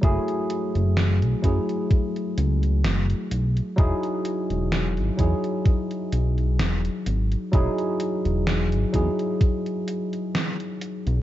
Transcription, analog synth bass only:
X:1
M:4/4
L:1/16
Q:"Swing 16ths" 1/4=64
K:E
V:1 name="Analog synth bass" clef=bass
F,,, z2 F,,,2 B,,, F,, z3 C,,2 F,,, z B,,, z | E,,, z2 E,,,2 G,,, E,, z3 B,,,2 E,,, z G,,, z | E,,, z2 E,,,2 G,,, E,, z8 B,,, |]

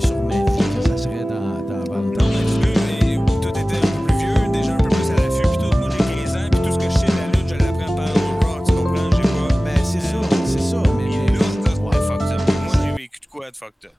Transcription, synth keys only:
X:1
M:4/4
L:1/16
Q:"Swing 16ths" 1/4=111
K:Am
V:1 name="Synth keys"
E2 G2 D2 E8 z2 | z6 E G A2 G2 E E G2 | G3 A3 c2 c2 d2 e4- | e6 z2 E2 F6 |
A c2 d6 z6 z | z8 d2 e6 |]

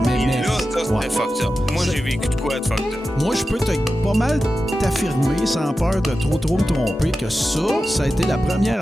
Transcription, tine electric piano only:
X:1
M:4/4
L:1/8
Q:"Swing 16ths" 1/4=110
K:Bphr
V:1 name="Tine electric piano"
[A,^CDFB]3 [A,CDFB]4- [A,CDFB] | [A,CEGB]3 [A,CEGB]4- [A,CEGB] | [A,CEGB]3 [A,CEGB]4- [A,CEGB] | [A,DFB^c]3 [A,^CDFB]4- [A,CDFB] |]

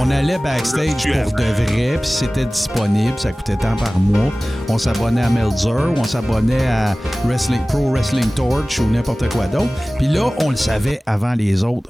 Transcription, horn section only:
X:1
M:4/4
L:1/16
Q:"Swing 16ths" 1/4=110
K:Cm
V:1 name="Horn section"
z3 [EBc] z2 [EBc] z3 [EBc] z2 [EBc] z [EBc] | z3 [GBc] z2 [GBc] z3 [GBc] z3 [GBc] z | z3 [EBc] z2 [EBc] z3 [EBc] z2 [EBc] z [EBc] | z3 [GBc] z2 [GBc] z3 [GBc] z3 [GBc] z |
z3 [EBc] z2 [EBc] z3 [EBc] z2 [EBc] z [EBc] |]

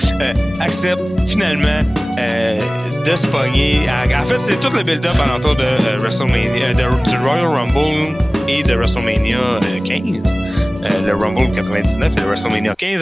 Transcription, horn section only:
X:1
M:4/4
L:1/16
Q:"Swing 16ths" 1/4=94
K:Bm
V:1 name="Horn section"
z16 | [B,B]2 z [Cc] z [A,A] z [B,B] [C,B]2 [Dd]2 [Cc]2 z2 | [B,B]2 z [Cc] z [A,A] z [B,B] [C,B]2 [B,B]3 z3 | z16 |
z16 |]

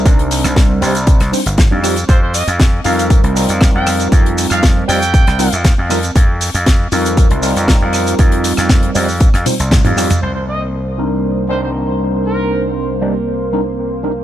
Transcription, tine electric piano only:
X:1
M:4/4
L:1/16
Q:1/4=118
K:Cm
V:1 name="Tine electric piano"
[G,CDEB]6 [G,CDEG] z3 [G,CDEc] z2 [G,CDEG] [G,CEFG] z | z6 [G,CEFB]4 [G,CEFB]6- | [G,CEFB]6 [G,CEFG] z3 [G,CEFB] z3 [G,CEFB] z | z6 [G,CEFB]4 [G,CEFB]6- |
[G,CEFB]6 [G,CEFG] z3 [G,CEFc] z2 [G,CEFG] [G,CEFG] z | z6 [G,CDEB]4 [G,CDEB]6- | [G,CDEB]6 [G,CDEG] z3 [G,CDEB] z3 [G,CDEB] z |]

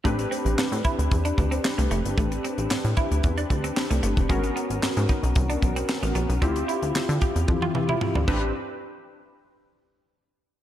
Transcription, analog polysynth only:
X:1
M:4/4
L:1/8
Q:1/4=113
K:Am
V:1 name="Analog polysynth"
[CDGB]8- | [CDGB]8 | [B,^C^F^A]8 | [CEFG]6- [CEFG] [CDGB] |
z8 |]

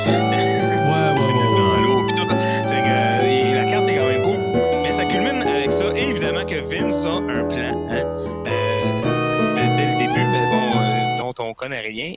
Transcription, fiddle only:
X:1
M:4/4
L:1/16
Q:"Swing" 1/4=107
K:A
V:1 name="Fiddle"
f4 =g4 b6 a2- | a2 =g4 f6 e3/2 =f/2 ^f2- | f8- f2 z6 | z12 B4 |
^d4 f4 a4 f4 |]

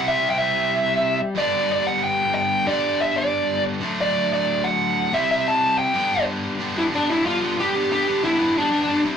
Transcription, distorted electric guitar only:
X:1
M:4/4
L:1/8
Q:1/4=184
K:G
V:1 name="Distorted electric guitar" clef=bass
[C,G,CE]6- [C,G,CE] z | [G,,D,G,B,D]8 | [G,,D,G,B,D]6- [G,,D,G,B,D] [D,F,A,D]- | [D,F,A,D]6- [D,F,A,D] [C,G,CE]- |
[C,G,CE]4 [G,,D,G,B,D]4 | [K:Gmix] [G,,D,G,B,D] [G,,D,G,B,D] [G,,D,G,B,D] [G,,D,G,B,D] [G,,D,G,B,D] [G,,D,G,B,D] [G,,D,G,B,D] [G,,D,G,B,D] | [G,,D,G,B,D] [G,,D,G,B,D] [G,,D,G,B,D] [G,,D,G,B,D] [G,,D,G,B,D] [G,,D,G,B,D] [G,,D,G,B,D] [C,G,CE] |]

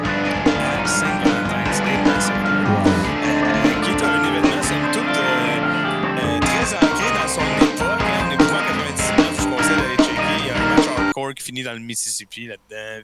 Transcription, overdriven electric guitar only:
X:1
M:4/4
L:1/8
Q:1/4=151
K:Fdor
V:1 name="Overdriven electric guitar" clef=bass
[G,,D,F,=B,D]8 | [G,,D,F,=B,D]6- [G,,D,F,B,D] [D,F,=A,D]- | [D,F,=A,D]6- [D,F,A,D] [D,F,A,D]- | [D,F,=A,D]6- [D,F,A,D] z |
[C,F,A,C] z2 [C,F,A,C] z [C,F,A,C] z2 | [C,F,A,C] z2 [C,F,A,C] z [C,F,A,C] z2 | [E,G,B,E] z2 [E,G,B,E] z [E,G,B,E] z2 |]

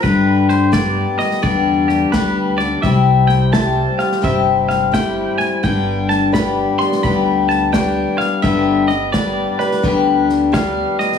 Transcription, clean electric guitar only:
X:1
M:4/4
L:1/8
Q:"Swing" 1/4=86
K:Gmix
V:1 name="Clean electric guitar"
B c d _e d G B d | e g a f e f g _a | g a b c' b a g f | e _e d B2 z f e |]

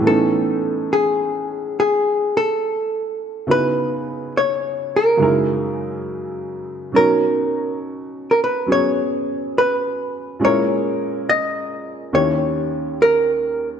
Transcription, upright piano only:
X:1
M:4/4
L:1/8
Q:"Swing" 1/4=70
K:B
V:1 name="Upright piano"
[=A,,E,=A,B,CD]8 | [C,B,DEF]4 [F,,C,G,DEA]4 | [B,,F,CDc]4 [F,B,CG]4 | [A,,G,CEA]4 [D,,D,CE=G]4 |]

